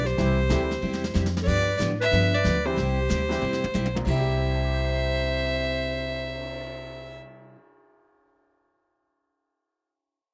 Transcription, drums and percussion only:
0.06 snare
0.18 brush sweep, snare
0.50 snare, hi-hat pedal
0.71 snare
0.93 snare
1.04 snare
1.15 snare, hi-hat pedal
1.26 snare
1.37 snare
1.47 brush sweep, kick, snare, crash
1.80 snare, hi-hat pedal
2.13 brush sweep, snare
2.45 snare, hi-hat pedal
2.77 brush sweep, snare
3.10 snare, hi-hat pedal
3.31 snare
3.53 snare
3.64 high tom
3.75 hi-hat pedal, high tom
3.86 high tom
3.96 high tom
4.07 kick, crash
4.28 cymbal swell

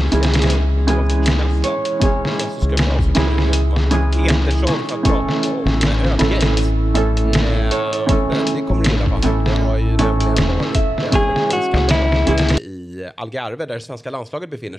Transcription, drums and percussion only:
0.12 closed hi-hat
0.23 snare, closed hi-hat
0.34 snare, closed hi-hat
0.42 snare, closed hi-hat
0.50 closed hi-hat
0.88 closed hi-hat
1.10 closed hi-hat
1.26 snare, closed hi-hat
1.64 closed hi-hat
1.85 closed hi-hat
2.01 kick, closed hi-hat
2.25 snare
2.39 closed hi-hat
2.77 snare, closed hi-hat
2.99 kick
3.15 snare, closed hi-hat
3.38 snare
3.53 closed hi-hat
3.76 snare
3.91 closed hi-hat
4.13 closed hi-hat
4.29 snare, closed hi-hat
4.51 closed hi-hat
4.67 snare, closed hi-hat
4.89 closed hi-hat
5.05 kick, closed hi-hat
5.29 snare
5.43 closed hi-hat
5.67 snare
5.81 snare, closed hi-hat
6.05 snare
6.19 snare, closed hi-hat
6.41 snare, closed hi-hat
6.57 closed hi-hat
6.95 closed hi-hat
7.17 closed hi-hat
7.33 snare, closed hi-hat
7.71 closed hi-hat
7.93 closed hi-hat
8.09 kick, closed hi-hat
8.32 snare
8.47 closed hi-hat
8.84 snare, closed hi-hat
9.06 kick
9.23 closed hi-hat
9.46 snare
9.99 closed hi-hat
10.20 closed hi-hat
10.37 snare, closed hi-hat
10.60 snare
10.75 kick, closed hi-hat
10.98 snare
11.12 kick, closed hi-hat
11.36 snare
11.50 closed hi-hat
11.74 snare
11.89 snare, closed hi-hat
12.12 snare
12.27 closed hi-hat
12.38 snare, closed hi-hat
12.49 snare, closed hi-hat

